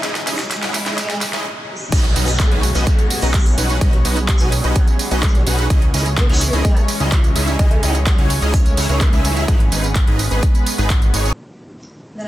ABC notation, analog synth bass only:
X:1
M:4/4
L:1/16
Q:1/4=127
K:B
V:1 name="Analog synth bass" clef=bass
C,,2 C,,3 C,,2 C,, z3 C,, z4 | B,,,2 B,,,3 B,,,2 B,,, z3 B,,,3 B,,,2 | z2 B,,,3 B,,,2 B,,, z3 B,,,3 B,,,2 | z2 C,,3 C,,2 C,, z3 C,,3 C,,2 |
C,,2 C,,3 C,,2 C,,3 C,, C,,2 C,,3 | z2 G,,,3 G,,,2 G,,, z3 G,,,3 G,,,2 |]